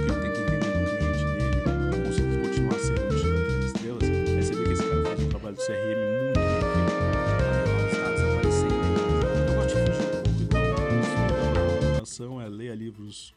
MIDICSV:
0, 0, Header, 1, 7, 480
1, 0, Start_track
1, 0, Tempo, 520833
1, 83, Time_signature, 4, 2, 24, 8
1, 11055, End_track
2, 0, Start_track
2, 0, Title_t, "String section"
2, 0, Program_c, 0, 48
2, 9686, Note_on_c, 0, 74, 61
2, 9690, Note_on_c, 0, 84, 93
2, 9691, Note_on_c, 0, 81, 76
2, 9692, Note_on_c, 0, 58, 73
2, 11055, Note_off_c, 0, 58, 0
2, 11055, Note_off_c, 0, 74, 0
2, 11055, Note_off_c, 0, 81, 0
2, 11055, Note_off_c, 0, 84, 0
2, 11055, End_track
3, 0, Start_track
3, 0, Title_t, "Alto saxophone"
3, 0, Program_c, 1, 65
3, 0, Note_on_c, 1, 70, 84
3, 93, Note_on_c, 1, 74, 99
3, 107, Note_off_c, 1, 70, 0
3, 1527, Note_on_c, 1, 65, 83
3, 1541, Note_off_c, 1, 74, 0
3, 1768, Note_on_c, 1, 67, 86
3, 1782, Note_off_c, 1, 65, 0
3, 2500, Note_on_c, 1, 70, 77
3, 2514, Note_off_c, 1, 67, 0
3, 2738, Note_on_c, 1, 72, 78
3, 2752, Note_off_c, 1, 70, 0
3, 2862, Note_on_c, 1, 69, 80
3, 2876, Note_off_c, 1, 72, 0
3, 2976, Note_off_c, 1, 69, 0
3, 2981, Note_on_c, 1, 70, 87
3, 3416, Note_off_c, 1, 70, 0
3, 3698, Note_on_c, 1, 67, 84
3, 4183, Note_on_c, 1, 69, 91
3, 4197, Note_off_c, 1, 67, 0
3, 4659, Note_off_c, 1, 69, 0
3, 5147, Note_on_c, 1, 72, 90
3, 5824, Note_off_c, 1, 72, 0
3, 5861, Note_on_c, 1, 75, 104
3, 6081, Note_off_c, 1, 75, 0
3, 6102, Note_on_c, 1, 74, 99
3, 6818, Note_on_c, 1, 72, 101
3, 6832, Note_off_c, 1, 74, 0
3, 7060, Note_on_c, 1, 70, 88
3, 7074, Note_off_c, 1, 72, 0
3, 7779, Note_on_c, 1, 68, 87
3, 7793, Note_off_c, 1, 70, 0
3, 8016, Note_off_c, 1, 68, 0
3, 8023, Note_on_c, 1, 68, 81
3, 8507, Note_on_c, 1, 72, 95
3, 8521, Note_off_c, 1, 68, 0
3, 8979, Note_off_c, 1, 72, 0
3, 8988, Note_on_c, 1, 72, 87
3, 9418, Note_off_c, 1, 72, 0
3, 9717, Note_on_c, 1, 75, 103
3, 9879, Note_on_c, 1, 73, 76
3, 9893, Note_off_c, 1, 75, 0
3, 9945, Note_on_c, 1, 74, 95
3, 9958, Note_off_c, 1, 73, 0
3, 10414, Note_on_c, 1, 72, 83
3, 10427, Note_off_c, 1, 74, 0
3, 10641, Note_off_c, 1, 72, 0
3, 10647, Note_on_c, 1, 72, 88
3, 10870, Note_off_c, 1, 72, 0
3, 10884, Note_on_c, 1, 72, 78
3, 11055, Note_off_c, 1, 72, 0
3, 11055, End_track
4, 0, Start_track
4, 0, Title_t, "Horn section"
4, 0, Program_c, 2, 61
4, 4653, Note_on_c, 2, 63, 73
4, 4656, Note_on_c, 2, 53, 75
4, 4656, Note_on_c, 2, 69, 85
4, 4730, Note_off_c, 2, 63, 0
4, 4732, Note_off_c, 2, 53, 0
4, 4732, Note_off_c, 2, 69, 0
4, 5853, Note_on_c, 2, 63, 86
4, 5855, Note_on_c, 2, 70, 89
4, 5856, Note_on_c, 2, 53, 83
4, 9413, Note_off_c, 2, 63, 0
4, 9414, Note_off_c, 2, 53, 0
4, 9414, Note_off_c, 2, 70, 0
4, 9685, Note_on_c, 2, 69, 93
4, 9687, Note_on_c, 2, 62, 89
4, 9688, Note_on_c, 2, 53, 84
4, 11055, Note_off_c, 2, 53, 0
4, 11055, Note_off_c, 2, 62, 0
4, 11055, Note_off_c, 2, 69, 0
4, 11055, End_track
5, 0, Start_track
5, 0, Title_t, "Tine electric piano"
5, 0, Program_c, 3, 4
5, 0, Control_c, 3, 64, 127
5, 0, Note_on_c, 3, 70, 58
5, 71, Note_on_c, 3, 55, 57
5, 79, Note_on_c, 3, 62, 53
5, 86, Note_on_c, 3, 63, 57
5, 93, Note_off_c, 3, 70, 0
5, 93, Note_on_c, 3, 70, 55
5, 94, Control_c, 3, 64, 0
5, 257, Control_c, 3, 64, 127
5, 1492, Note_off_c, 3, 55, 0
5, 1496, Note_off_c, 3, 62, 0
5, 1500, Note_off_c, 3, 63, 0
5, 1504, Note_off_c, 3, 70, 0
5, 1520, Note_on_c, 3, 53, 62
5, 1522, Note_on_c, 3, 61, 54
5, 1527, Note_on_c, 3, 63, 51
5, 1531, Note_on_c, 3, 71, 63
5, 1540, Control_c, 3, 64, 0
5, 1680, Control_c, 3, 64, 127
5, 1998, Note_on_c, 3, 55, 56
5, 2005, Note_off_c, 3, 53, 0
5, 2006, Note_off_c, 3, 61, 0
5, 2007, Note_on_c, 3, 60, 47
5, 2009, Note_off_c, 3, 63, 0
5, 2011, Note_off_c, 3, 71, 0
5, 2013, Note_on_c, 3, 64, 50
5, 2019, Note_on_c, 3, 70, 60
5, 2022, Control_c, 3, 64, 0
5, 2198, Control_c, 3, 64, 127
5, 3653, Note_off_c, 3, 55, 0
5, 3657, Note_off_c, 3, 60, 0
5, 3661, Note_off_c, 3, 64, 0
5, 3664, Note_off_c, 3, 70, 0
5, 3683, Note_on_c, 3, 53, 54
5, 3690, Note_on_c, 3, 60, 48
5, 3698, Note_on_c, 3, 63, 52
5, 3705, Control_c, 3, 64, 0
5, 3706, Note_on_c, 3, 69, 64
5, 3841, Control_c, 3, 64, 127
5, 4865, Note_off_c, 3, 53, 0
5, 4869, Note_off_c, 3, 60, 0
5, 4873, Note_off_c, 3, 63, 0
5, 4877, Note_off_c, 3, 69, 0
5, 4907, Control_c, 3, 64, 0
5, 5844, Note_on_c, 3, 53, 59
5, 5850, Note_on_c, 3, 60, 54
5, 5857, Note_on_c, 3, 63, 51
5, 5864, Note_on_c, 3, 68, 62
5, 6015, Control_c, 3, 64, 127
5, 7731, Note_off_c, 3, 53, 0
5, 7734, Note_off_c, 3, 60, 0
5, 7738, Note_off_c, 3, 63, 0
5, 7741, Note_off_c, 3, 68, 0
5, 7761, Note_on_c, 3, 53, 59
5, 7769, Note_on_c, 3, 60, 53
5, 7777, Note_on_c, 3, 63, 56
5, 7784, Note_on_c, 3, 68, 65
5, 9647, Note_off_c, 3, 53, 0
5, 9651, Note_off_c, 3, 60, 0
5, 9655, Note_off_c, 3, 63, 0
5, 9659, Note_off_c, 3, 68, 0
5, 9673, Note_on_c, 3, 50, 65
5, 9683, Note_on_c, 3, 58, 56
5, 9689, Note_on_c, 3, 60, 50
5, 9696, Note_on_c, 3, 69, 76
5, 9703, Control_c, 3, 64, 0
5, 9890, Control_c, 3, 64, 127
5, 11055, Note_off_c, 3, 50, 0
5, 11055, Note_off_c, 3, 58, 0
5, 11055, Note_off_c, 3, 60, 0
5, 11055, Note_off_c, 3, 69, 0
5, 11055, End_track
6, 0, Start_track
6, 0, Title_t, "Fingered electric bass"
6, 0, Program_c, 4, 33
6, 82, Note_on_c, 4, 39, 86
6, 247, Note_off_c, 4, 39, 0
6, 438, Note_on_c, 4, 51, 73
6, 523, Note_off_c, 4, 51, 0
6, 687, Note_on_c, 4, 41, 71
6, 768, Note_off_c, 4, 41, 0
6, 926, Note_on_c, 4, 39, 74
6, 1008, Note_off_c, 4, 39, 0
6, 1048, Note_on_c, 4, 38, 70
6, 1211, Note_off_c, 4, 38, 0
6, 1286, Note_on_c, 4, 36, 89
6, 1451, Note_off_c, 4, 36, 0
6, 1527, Note_on_c, 4, 37, 86
6, 1766, Note_off_c, 4, 37, 0
6, 1766, Note_on_c, 4, 35, 77
6, 1931, Note_off_c, 4, 35, 0
6, 2009, Note_on_c, 4, 36, 98
6, 2173, Note_off_c, 4, 36, 0
6, 2367, Note_on_c, 4, 48, 67
6, 2450, Note_off_c, 4, 48, 0
6, 2611, Note_on_c, 4, 36, 81
6, 2693, Note_off_c, 4, 36, 0
6, 2852, Note_on_c, 4, 38, 74
6, 2934, Note_off_c, 4, 38, 0
6, 2971, Note_on_c, 4, 40, 88
6, 3135, Note_off_c, 4, 40, 0
6, 3207, Note_on_c, 4, 36, 83
6, 3372, Note_off_c, 4, 36, 0
6, 3692, Note_on_c, 4, 29, 81
6, 3856, Note_off_c, 4, 29, 0
6, 3929, Note_on_c, 4, 29, 80
6, 4094, Note_off_c, 4, 29, 0
6, 4289, Note_on_c, 4, 41, 62
6, 4372, Note_off_c, 4, 41, 0
6, 4531, Note_on_c, 4, 39, 74
6, 4614, Note_off_c, 4, 39, 0
6, 4769, Note_on_c, 4, 38, 67
6, 4853, Note_off_c, 4, 38, 0
6, 5854, Note_on_c, 4, 29, 95
6, 6018, Note_off_c, 4, 29, 0
6, 6214, Note_on_c, 4, 41, 76
6, 6296, Note_off_c, 4, 41, 0
6, 6452, Note_on_c, 4, 29, 80
6, 6535, Note_off_c, 4, 29, 0
6, 6694, Note_on_c, 4, 32, 73
6, 6776, Note_off_c, 4, 32, 0
6, 6815, Note_on_c, 4, 36, 81
6, 6979, Note_off_c, 4, 36, 0
6, 7054, Note_on_c, 4, 32, 83
6, 7218, Note_off_c, 4, 32, 0
6, 7532, Note_on_c, 4, 28, 93
6, 7696, Note_off_c, 4, 28, 0
6, 7773, Note_on_c, 4, 29, 90
6, 7936, Note_off_c, 4, 29, 0
6, 8134, Note_on_c, 4, 41, 72
6, 8215, Note_off_c, 4, 41, 0
6, 8372, Note_on_c, 4, 39, 89
6, 8454, Note_off_c, 4, 39, 0
6, 8613, Note_on_c, 4, 38, 85
6, 8694, Note_off_c, 4, 38, 0
6, 8733, Note_on_c, 4, 36, 90
6, 8896, Note_off_c, 4, 36, 0
6, 8973, Note_on_c, 4, 34, 82
6, 9136, Note_off_c, 4, 34, 0
6, 9449, Note_on_c, 4, 33, 86
6, 9613, Note_off_c, 4, 33, 0
6, 9690, Note_on_c, 4, 34, 102
6, 9853, Note_off_c, 4, 34, 0
6, 10049, Note_on_c, 4, 46, 84
6, 10131, Note_off_c, 4, 46, 0
6, 10291, Note_on_c, 4, 34, 74
6, 10372, Note_off_c, 4, 34, 0
6, 10531, Note_on_c, 4, 38, 77
6, 10648, Note_off_c, 4, 38, 0
6, 10648, Note_on_c, 4, 41, 82
6, 10811, Note_off_c, 4, 41, 0
6, 10891, Note_on_c, 4, 38, 93
6, 11053, Note_off_c, 4, 38, 0
6, 11055, End_track
7, 0, Start_track
7, 0, Title_t, "Drums"
7, 82, Note_on_c, 9, 36, 88
7, 83, Note_on_c, 9, 42, 81
7, 174, Note_off_c, 9, 36, 0
7, 175, Note_off_c, 9, 42, 0
7, 319, Note_on_c, 9, 42, 65
7, 412, Note_off_c, 9, 42, 0
7, 440, Note_on_c, 9, 36, 76
7, 444, Note_on_c, 9, 42, 44
7, 532, Note_off_c, 9, 36, 0
7, 536, Note_off_c, 9, 42, 0
7, 568, Note_on_c, 9, 38, 109
7, 660, Note_off_c, 9, 38, 0
7, 689, Note_on_c, 9, 42, 28
7, 781, Note_off_c, 9, 42, 0
7, 804, Note_on_c, 9, 42, 49
7, 896, Note_off_c, 9, 42, 0
7, 925, Note_on_c, 9, 42, 43
7, 928, Note_on_c, 9, 38, 35
7, 1018, Note_off_c, 9, 42, 0
7, 1021, Note_off_c, 9, 38, 0
7, 1046, Note_on_c, 9, 42, 54
7, 1138, Note_off_c, 9, 42, 0
7, 1171, Note_on_c, 9, 42, 30
7, 1264, Note_off_c, 9, 42, 0
7, 1290, Note_on_c, 9, 42, 59
7, 1382, Note_off_c, 9, 42, 0
7, 1407, Note_on_c, 9, 42, 45
7, 1408, Note_on_c, 9, 36, 76
7, 1500, Note_off_c, 9, 36, 0
7, 1500, Note_off_c, 9, 42, 0
7, 1533, Note_on_c, 9, 38, 81
7, 1626, Note_off_c, 9, 38, 0
7, 1654, Note_on_c, 9, 42, 29
7, 1747, Note_off_c, 9, 42, 0
7, 1770, Note_on_c, 9, 42, 53
7, 1862, Note_off_c, 9, 42, 0
7, 1888, Note_on_c, 9, 42, 40
7, 1980, Note_off_c, 9, 42, 0
7, 2009, Note_on_c, 9, 36, 99
7, 2009, Note_on_c, 9, 42, 79
7, 2101, Note_off_c, 9, 36, 0
7, 2101, Note_off_c, 9, 42, 0
7, 2130, Note_on_c, 9, 42, 30
7, 2222, Note_off_c, 9, 42, 0
7, 2249, Note_on_c, 9, 42, 59
7, 2341, Note_off_c, 9, 42, 0
7, 2368, Note_on_c, 9, 36, 73
7, 2371, Note_on_c, 9, 42, 46
7, 2460, Note_off_c, 9, 36, 0
7, 2463, Note_off_c, 9, 42, 0
7, 2497, Note_on_c, 9, 38, 100
7, 2589, Note_off_c, 9, 38, 0
7, 2733, Note_on_c, 9, 36, 87
7, 2733, Note_on_c, 9, 42, 60
7, 2825, Note_off_c, 9, 36, 0
7, 2825, Note_off_c, 9, 42, 0
7, 2857, Note_on_c, 9, 42, 46
7, 2860, Note_on_c, 9, 38, 32
7, 2949, Note_off_c, 9, 42, 0
7, 2952, Note_off_c, 9, 38, 0
7, 2978, Note_on_c, 9, 42, 58
7, 3070, Note_off_c, 9, 42, 0
7, 3099, Note_on_c, 9, 42, 33
7, 3191, Note_off_c, 9, 42, 0
7, 3217, Note_on_c, 9, 42, 60
7, 3309, Note_off_c, 9, 42, 0
7, 3332, Note_on_c, 9, 42, 52
7, 3424, Note_off_c, 9, 42, 0
7, 3457, Note_on_c, 9, 38, 92
7, 3549, Note_off_c, 9, 38, 0
7, 3691, Note_on_c, 9, 36, 89
7, 3692, Note_on_c, 9, 42, 56
7, 3696, Note_on_c, 9, 38, 32
7, 3783, Note_off_c, 9, 36, 0
7, 3784, Note_off_c, 9, 42, 0
7, 3788, Note_off_c, 9, 38, 0
7, 3809, Note_on_c, 9, 42, 39
7, 3901, Note_off_c, 9, 42, 0
7, 3929, Note_on_c, 9, 42, 78
7, 4021, Note_off_c, 9, 42, 0
7, 4056, Note_on_c, 9, 38, 28
7, 4148, Note_off_c, 9, 38, 0
7, 4169, Note_on_c, 9, 42, 60
7, 4261, Note_off_c, 9, 42, 0
7, 4289, Note_on_c, 9, 36, 67
7, 4293, Note_on_c, 9, 42, 44
7, 4381, Note_off_c, 9, 36, 0
7, 4386, Note_off_c, 9, 42, 0
7, 4419, Note_on_c, 9, 38, 93
7, 4511, Note_off_c, 9, 38, 0
7, 4539, Note_on_c, 9, 42, 27
7, 4631, Note_off_c, 9, 42, 0
7, 4654, Note_on_c, 9, 42, 49
7, 4746, Note_off_c, 9, 42, 0
7, 4778, Note_on_c, 9, 42, 41
7, 4781, Note_on_c, 9, 38, 34
7, 4870, Note_off_c, 9, 42, 0
7, 4873, Note_off_c, 9, 38, 0
7, 4895, Note_on_c, 9, 36, 76
7, 4897, Note_on_c, 9, 49, 67
7, 4987, Note_off_c, 9, 36, 0
7, 4989, Note_off_c, 9, 49, 0
7, 5852, Note_on_c, 9, 49, 92
7, 5853, Note_on_c, 9, 36, 102
7, 5945, Note_off_c, 9, 36, 0
7, 5945, Note_off_c, 9, 49, 0
7, 5962, Note_on_c, 9, 62, 31
7, 5972, Note_on_c, 9, 42, 50
7, 5977, Note_on_c, 9, 38, 30
7, 6054, Note_off_c, 9, 62, 0
7, 6064, Note_off_c, 9, 42, 0
7, 6069, Note_off_c, 9, 38, 0
7, 6089, Note_on_c, 9, 42, 64
7, 6090, Note_on_c, 9, 63, 63
7, 6095, Note_on_c, 9, 36, 81
7, 6181, Note_off_c, 9, 42, 0
7, 6182, Note_off_c, 9, 63, 0
7, 6188, Note_off_c, 9, 36, 0
7, 6217, Note_on_c, 9, 42, 49
7, 6309, Note_off_c, 9, 42, 0
7, 6326, Note_on_c, 9, 62, 26
7, 6337, Note_on_c, 9, 38, 113
7, 6418, Note_off_c, 9, 62, 0
7, 6430, Note_off_c, 9, 38, 0
7, 6457, Note_on_c, 9, 42, 44
7, 6549, Note_off_c, 9, 42, 0
7, 6572, Note_on_c, 9, 46, 61
7, 6575, Note_on_c, 9, 36, 91
7, 6582, Note_on_c, 9, 63, 68
7, 6582, Note_on_c, 9, 64, 64
7, 6665, Note_off_c, 9, 46, 0
7, 6667, Note_off_c, 9, 36, 0
7, 6674, Note_off_c, 9, 63, 0
7, 6674, Note_off_c, 9, 64, 0
7, 6695, Note_on_c, 9, 42, 43
7, 6698, Note_on_c, 9, 38, 30
7, 6787, Note_off_c, 9, 42, 0
7, 6791, Note_off_c, 9, 38, 0
7, 6812, Note_on_c, 9, 62, 27
7, 6812, Note_on_c, 9, 63, 59
7, 6815, Note_on_c, 9, 36, 80
7, 6816, Note_on_c, 9, 42, 67
7, 6905, Note_off_c, 9, 62, 0
7, 6905, Note_off_c, 9, 63, 0
7, 6907, Note_off_c, 9, 36, 0
7, 6908, Note_off_c, 9, 42, 0
7, 6932, Note_on_c, 9, 62, 29
7, 6941, Note_on_c, 9, 42, 51
7, 7025, Note_off_c, 9, 62, 0
7, 7033, Note_off_c, 9, 42, 0
7, 7055, Note_on_c, 9, 63, 62
7, 7059, Note_on_c, 9, 42, 72
7, 7147, Note_off_c, 9, 63, 0
7, 7151, Note_off_c, 9, 42, 0
7, 7175, Note_on_c, 9, 42, 57
7, 7267, Note_off_c, 9, 42, 0
7, 7303, Note_on_c, 9, 38, 88
7, 7395, Note_off_c, 9, 38, 0
7, 7419, Note_on_c, 9, 42, 61
7, 7422, Note_on_c, 9, 63, 79
7, 7512, Note_off_c, 9, 42, 0
7, 7514, Note_off_c, 9, 63, 0
7, 7532, Note_on_c, 9, 64, 71
7, 7536, Note_on_c, 9, 46, 59
7, 7624, Note_off_c, 9, 64, 0
7, 7628, Note_off_c, 9, 46, 0
7, 7651, Note_on_c, 9, 42, 42
7, 7743, Note_off_c, 9, 42, 0
7, 7773, Note_on_c, 9, 36, 107
7, 7774, Note_on_c, 9, 42, 86
7, 7865, Note_off_c, 9, 36, 0
7, 7866, Note_off_c, 9, 42, 0
7, 7887, Note_on_c, 9, 62, 32
7, 7896, Note_on_c, 9, 42, 48
7, 7979, Note_off_c, 9, 62, 0
7, 7988, Note_off_c, 9, 42, 0
7, 8012, Note_on_c, 9, 63, 66
7, 8013, Note_on_c, 9, 42, 67
7, 8017, Note_on_c, 9, 36, 83
7, 8105, Note_off_c, 9, 42, 0
7, 8105, Note_off_c, 9, 63, 0
7, 8109, Note_off_c, 9, 36, 0
7, 8136, Note_on_c, 9, 42, 53
7, 8228, Note_off_c, 9, 42, 0
7, 8249, Note_on_c, 9, 62, 25
7, 8260, Note_on_c, 9, 38, 103
7, 8341, Note_off_c, 9, 62, 0
7, 8352, Note_off_c, 9, 38, 0
7, 8377, Note_on_c, 9, 42, 47
7, 8469, Note_off_c, 9, 42, 0
7, 8489, Note_on_c, 9, 46, 55
7, 8493, Note_on_c, 9, 36, 93
7, 8501, Note_on_c, 9, 63, 63
7, 8501, Note_on_c, 9, 64, 57
7, 8581, Note_off_c, 9, 46, 0
7, 8585, Note_off_c, 9, 36, 0
7, 8593, Note_off_c, 9, 63, 0
7, 8593, Note_off_c, 9, 64, 0
7, 8613, Note_on_c, 9, 42, 47
7, 8616, Note_on_c, 9, 38, 34
7, 8705, Note_off_c, 9, 42, 0
7, 8708, Note_off_c, 9, 38, 0
7, 8730, Note_on_c, 9, 62, 29
7, 8730, Note_on_c, 9, 63, 59
7, 8733, Note_on_c, 9, 42, 61
7, 8822, Note_off_c, 9, 62, 0
7, 8822, Note_off_c, 9, 63, 0
7, 8825, Note_off_c, 9, 42, 0
7, 8847, Note_on_c, 9, 62, 32
7, 8854, Note_on_c, 9, 42, 49
7, 8939, Note_off_c, 9, 62, 0
7, 8946, Note_off_c, 9, 42, 0
7, 8970, Note_on_c, 9, 63, 59
7, 8971, Note_on_c, 9, 42, 74
7, 9063, Note_off_c, 9, 42, 0
7, 9063, Note_off_c, 9, 63, 0
7, 9089, Note_on_c, 9, 42, 51
7, 9091, Note_on_c, 9, 36, 96
7, 9181, Note_off_c, 9, 42, 0
7, 9183, Note_off_c, 9, 36, 0
7, 9213, Note_on_c, 9, 38, 96
7, 9215, Note_on_c, 9, 62, 32
7, 9305, Note_off_c, 9, 38, 0
7, 9308, Note_off_c, 9, 62, 0
7, 9331, Note_on_c, 9, 42, 58
7, 9338, Note_on_c, 9, 62, 35
7, 9338, Note_on_c, 9, 63, 83
7, 9423, Note_off_c, 9, 42, 0
7, 9430, Note_off_c, 9, 62, 0
7, 9430, Note_off_c, 9, 63, 0
7, 9446, Note_on_c, 9, 64, 68
7, 9448, Note_on_c, 9, 46, 63
7, 9449, Note_on_c, 9, 36, 87
7, 9451, Note_on_c, 9, 38, 35
7, 9538, Note_off_c, 9, 64, 0
7, 9540, Note_off_c, 9, 46, 0
7, 9541, Note_off_c, 9, 36, 0
7, 9543, Note_off_c, 9, 38, 0
7, 9567, Note_on_c, 9, 42, 44
7, 9659, Note_off_c, 9, 42, 0
7, 9688, Note_on_c, 9, 42, 85
7, 9689, Note_on_c, 9, 36, 107
7, 9780, Note_off_c, 9, 42, 0
7, 9781, Note_off_c, 9, 36, 0
7, 9808, Note_on_c, 9, 42, 51
7, 9900, Note_off_c, 9, 42, 0
7, 9921, Note_on_c, 9, 42, 69
7, 9924, Note_on_c, 9, 63, 66
7, 9930, Note_on_c, 9, 36, 91
7, 10014, Note_off_c, 9, 42, 0
7, 10016, Note_off_c, 9, 63, 0
7, 10022, Note_off_c, 9, 36, 0
7, 10045, Note_on_c, 9, 42, 44
7, 10138, Note_off_c, 9, 42, 0
7, 10159, Note_on_c, 9, 62, 30
7, 10169, Note_on_c, 9, 38, 124
7, 10251, Note_off_c, 9, 62, 0
7, 10261, Note_off_c, 9, 38, 0
7, 10286, Note_on_c, 9, 62, 27
7, 10288, Note_on_c, 9, 42, 47
7, 10378, Note_off_c, 9, 62, 0
7, 10380, Note_off_c, 9, 42, 0
7, 10402, Note_on_c, 9, 46, 65
7, 10407, Note_on_c, 9, 36, 94
7, 10414, Note_on_c, 9, 63, 68
7, 10414, Note_on_c, 9, 64, 65
7, 10494, Note_off_c, 9, 46, 0
7, 10499, Note_off_c, 9, 36, 0
7, 10506, Note_off_c, 9, 63, 0
7, 10506, Note_off_c, 9, 64, 0
7, 10524, Note_on_c, 9, 42, 47
7, 10527, Note_on_c, 9, 38, 36
7, 10616, Note_off_c, 9, 42, 0
7, 10620, Note_off_c, 9, 38, 0
7, 10642, Note_on_c, 9, 62, 30
7, 10642, Note_on_c, 9, 63, 73
7, 10644, Note_on_c, 9, 42, 61
7, 10646, Note_on_c, 9, 36, 80
7, 10734, Note_off_c, 9, 62, 0
7, 10734, Note_off_c, 9, 63, 0
7, 10736, Note_off_c, 9, 42, 0
7, 10738, Note_off_c, 9, 36, 0
7, 10769, Note_on_c, 9, 42, 48
7, 10861, Note_off_c, 9, 42, 0
7, 10884, Note_on_c, 9, 63, 70
7, 10885, Note_on_c, 9, 42, 76
7, 10976, Note_off_c, 9, 63, 0
7, 10977, Note_off_c, 9, 42, 0
7, 11004, Note_on_c, 9, 42, 59
7, 11055, Note_off_c, 9, 42, 0
7, 11055, End_track
0, 0, End_of_file